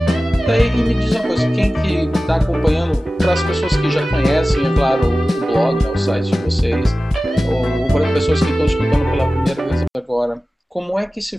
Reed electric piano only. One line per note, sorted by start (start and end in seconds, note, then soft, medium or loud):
0.07 0.60 C4 medium
0.07 0.60 E4 medium
0.07 0.60 G4 medium
0.07 0.60 B4 medium
0.73 1.16 B3 medium
0.73 1.16 D#4 medium
0.73 1.16 F#4 medium
0.73 1.16 A4 medium
1.24 1.78 B3 medium
1.24 1.78 D#4 medium
1.24 1.78 F#4 medium
1.24 1.79 A4 loud
1.89 2.43 D4 medium
1.89 2.43 D#4 medium
1.89 2.44 F#4 medium
1.89 2.44 A4 medium
2.15 2.40 A5 medium
2.40 2.65 D5 medium
2.53 2.67 D4 medium
2.53 2.67 D#4 medium
2.53 2.68 F#4 medium
2.53 2.68 A4 loud
3.06 3.60 D4 medium
3.06 3.60 F#4 medium
3.06 3.61 G4 medium
3.06 3.61 B4 medium
3.72 4.15 D4 medium
3.72 4.15 F#4 medium
3.72 4.15 G4 medium
3.72 4.16 B4 medium
4.24 4.78 D4 medium
4.24 4.78 F#4 medium
4.24 4.78 G4 medium
4.24 4.79 B4 medium
4.89 5.32 D4 medium
4.89 5.33 G4 medium
4.89 5.33 B4 medium
4.89 5.32 F#5 medium
5.42 5.95 D4 medium
5.42 5.96 G4 medium
5.42 5.96 B4 loud
5.42 5.96 F#5 medium
6.07 6.60 D4 medium
6.07 6.61 F#4 medium
6.07 6.61 G4 medium
6.07 6.61 B4 medium
6.73 6.85 D4 medium
6.73 6.85 F#4 medium
6.73 6.86 G4 medium
6.73 6.86 B4 loud
7.24 7.78 C4 medium
7.24 7.78 E4 medium
7.24 7.78 G4 medium
7.24 7.78 B4 medium
7.89 8.32 C4 medium
7.89 8.32 E4 medium
7.89 8.32 G4 medium
7.89 8.32 D5 medium
8.41 8.93 C4 medium
8.41 8.93 E4 medium
8.41 8.94 G4 medium
8.41 8.94 B4 medium
9.06 9.49 D4 medium
9.06 9.49 F#4 medium
9.06 9.49 G4 medium
9.06 9.50 B4 medium
9.58 9.88 D4 medium
9.58 9.88 F#4 medium
9.58 9.88 G4 medium
9.58 9.88 D5 loud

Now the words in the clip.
Tá, e, e, me diz uma coisa, quem que está acompanhando, para as pessoas que já conhecem, é claro, o, o blog, né, o site de vocês, ou, ou para pessoas que estão escutando pela primeira vez agora, como é que se